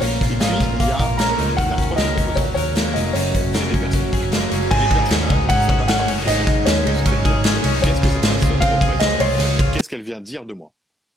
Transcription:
Already playing: clean electric guitar A#3 C#4 A#4
0.01 picked electric bass A#1, twelve-string acoustic guitar A#2 F3 A#3 C#4 F4 A#4, upright piano C#5, closed hi-hat
0.20 picked electric bass A#1, twelve-string acoustic guitar A#3 C#4 F4 A#4, kick, snare, closed hi-hat
0.39 picked electric bass G#1, twelve-string acoustic guitar A#2 F3 A#3 C#4 F4 A#4, clean electric guitar G#4, upright piano F5, snare, closed hi-hat
0.51 clean electric guitar A#4
0.59 picked electric bass A#1, twelve-string acoustic guitar A#3 C#4 F4 A#4, kick, closed hi-hat
0.79 twelve-string acoustic guitar A#3 C#4 F4 A#4, upright piano F5, kick, closed hi-hat
0.99 picked electric bass A#1, twelve-string acoustic guitar A#3 C#4 F4 A#4, kick, closed hi-hat
1.18 twelve-string acoustic guitar A#2 F3 A#3 C#4 F4 A#4, upright piano A#5, snare, closed hi-hat
1.39 picked electric bass C#2, clean electric guitar D#4, closed hi-hat
1.49 clean electric guitar F4
1.57 picked electric bass D#2, twelve-string acoustic guitar D#3 F#3 A#3 C#4 F#4, upright piano F#5, kick, closed hi-hat
1.76 picked electric bass D#2, twelve-string acoustic guitar A#3 C#4 F#4, kick, closed hi-hat
1.96 picked electric bass C#2, twelve-string acoustic guitar D#3 F#3 A#3 C#4 F#4, clean electric guitar A#4, upright piano D#5, snare, closed hi-hat
2.16 picked electric bass D#2, twelve-string acoustic guitar A#3 C#4 F#4, kick, closed hi-hat
2.35 twelve-string acoustic guitar F#3 A#3 C#4, upright piano C#5, kick, closed hi-hat
2.40 twelve-string acoustic guitar F#4
2.54 picked electric bass D#2, twelve-string acoustic guitar C#4 F#4, clean electric guitar A#4, upright piano C#5, closed hi-hat
2.59 twelve-string acoustic guitar A#3
2.75 twelve-string acoustic guitar D#3 F#3 A#3 C#4 F#4, snare, closed hi-hat
2.94 picked electric bass F1, clean electric guitar C#4, upright piano D#5, closed hi-hat
3.13 picked electric bass F#1, twelve-string acoustic guitar F#2 C#3 F#3 A#3 C#4 F#4, upright piano C#5, closed hi-hat
3.33 picked electric bass F#1, twelve-string acoustic guitar F#3 A#3 C#4 F#4, kick, closed hi-hat
3.53 picked electric bass F1, twelve-string acoustic guitar F#2 C#3 F#3 A#3 C#4 F#4, clean electric guitar A#4, snare, closed hi-hat
3.72 picked electric bass F#1, twelve-string acoustic guitar F#3 A#3 C#4 F#4, kick, closed hi-hat
3.91 twelve-string acoustic guitar F#3 A#3 C#4 F#4, kick, closed hi-hat
4.12 picked electric bass F#1, twelve-string acoustic guitar F#3 A#3 C#4 F#4, clean electric guitar G#4, kick, closed hi-hat
4.22 clean electric guitar A#4
4.32 twelve-string acoustic guitar F#2 C#3 F#3 A#3 C#4 F#4, snare, closed hi-hat
4.51 picked electric bass F#1, clean electric guitar C#4, closed hi-hat
4.71 picked electric bass G#1, twelve-string acoustic guitar G#2 C#3 F#3 C#4 D#4 G#4, upright piano G#5, kick, crash
4.91 clean electric guitar D#4, kick, ride
5.09 picked electric bass D#2, twelve-string acoustic guitar F#3 C#4 D#4 G#4, snare, ride
5.29 picked electric bass C#2, twelve-string acoustic guitar F#3 C#4 D#4 G#4, kick, ride
5.49 twelve-string acoustic guitar G#2 C#3 F#3 C#4 D#4 G#4, picked electric bass G#2, upright piano F#5, kick, ride
5.69 picked electric bass G#1, clean electric guitar F#4, kick, ride
5.79 clean electric guitar G#4
5.88 twelve-string acoustic guitar F#3 C#4 D#4 G#4, upright piano F#5, snare, ride
6.08 picked electric bass F#1, clean electric guitar C#4, open hi-hat, ride
6.18 clean electric guitar D#4
6.27 picked electric bass G#1, twelve-string acoustic guitar G#2 C#3 F#3 C#4 D#4 G#4, upright piano D#5, hi-hat pedal, ride
6.47 clean electric guitar D#4, kick, snare, ride
6.65 picked electric bass D#2, twelve-string acoustic guitar F#3 C#4 D#4 G#4, upright piano C#5, snare, ride
6.85 picked electric bass C#2, twelve-string acoustic guitar F#3 C#4 D#4 G#4, ride
7.05 twelve-string acoustic guitar G#2 C#3 F#3 C#4 D#4 G#4, picked electric bass G#2, kick, ride
7.25 picked electric bass G#1, clean electric guitar G#4, kick, ride
7.44 twelve-string acoustic guitar F#3 C#4 D#4 G#4, snare, ride
7.64 picked electric bass C2, clean electric guitar C#4, open hi-hat, ride
7.74 clean electric guitar D#4
7.82 picked electric bass C#2, twelve-string acoustic guitar C#3 G#3 F4 G#4, upright piano C#5, kick, hi-hat pedal, ride
8.03 clean electric guitar F4, kick, snare, ride
8.22 picked electric bass G#1, twelve-string acoustic guitar G#3 C4 F4 G#4, snare, ride
8.41 picked electric bass C#2, twelve-string acoustic guitar C4 F4 G#4, kick, ride
8.60 twelve-string acoustic guitar C#3 G#3 C4 F4 G#4, picked electric bass C#3, upright piano F5, kick, ride
8.81 picked electric bass C#2, clean electric guitar G#4, kick, ride
9.00 twelve-string acoustic guitar G#3 C4 F4 G#4, upright piano D#5, snare, ride
9.20 picked electric bass C2, clean electric guitar F4, upright piano C#5, open hi-hat, ride
9.38 picked electric bass C#2, twelve-string acoustic guitar C#3 G#3 F4 G#4, hi-hat pedal, ride
9.59 clean electric guitar F4, kick, ride
9.77 twelve-string acoustic guitar G#3

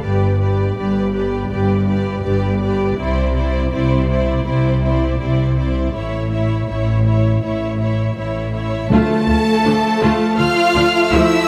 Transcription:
0.01 double bass section G1, cello section G2, viola section G4, violin section B4 D5
0.39 viola section G4, violin section B4 D5
0.76 double bass section G1, cello section G2, viola section G4, violin section B4 D5
1.13 viola section G4, violin section B4 D5
1.50 double bass section G1, cello section G2, viola section G4, violin section B4 D5
1.87 viola section G4, violin section B4 D5
2.24 double bass section G1, cello section G2, viola section G4, violin section B4 D5
2.61 viola section G4, violin section B4 D5
2.98 double bass section C2, cello section C3, viola section E4, violin section C5 D5
3.35 viola section E4, violin section C5 D5
3.71 double bass section C2, cello section C3, viola section E4, violin section C5 D5
4.09 viola section E4, violin section C5 D5
4.46 double bass section C2, cello section C3, viola section E4, violin section C5 D5
4.82 viola section E4, violin section C5 D5
5.19 double bass section C2, cello section C3, viola section E4, violin section C5 D5
5.58 viola section E4, violin section C5 D5
5.94 double bass section A1, cello section A2, viola section E4, violin section C#5 E5
6.31 viola section E4, violin section C#5 E5
6.68 double bass section A1, cello section A2, viola section E4, violin section C#5 E5
7.05 viola section E4, violin section C#5 E5
7.42 double bass section A1, cello section A2, viola section E4, violin section C#5 E5
7.80 viola section E4, violin section C#5 E5
8.16 double bass section A1, cello section A2, viola section E4, violin section C#5 E5
8.53 viola section E4, violin section C#5 E5
8.90 double bass section D2, timpani D3, trombone section F3 A3, cello section A3, french horn section A3, viola section A3 F4, violin section A4 A5
9.28 double bass section D2, viola section A3 F4
9.65 double bass section D2, viola section F3 D4
10.02 double bass section D2, viola section A3 F4
10.37 double bass section D2, viola section A3 F4, cello section F4, french horn section F4, violin section F5 F6
10.75 double bass section D2, viola section F3 D4
11.11 double bass section D2, viola section F3 A3, cello section E4, french horn section E4, violin section E5 E6

